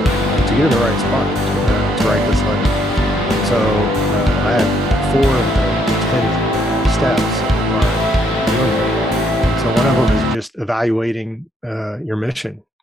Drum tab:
HH |o-o-o-o-|o-o-o-o-|o-o-o-o-|o-o-o-o-|
SD |--o---o-|--o---o-|--o---o-|--o---o-|
BD |oo---o-o|oo---o-o|oo---o-o|oo---o-o|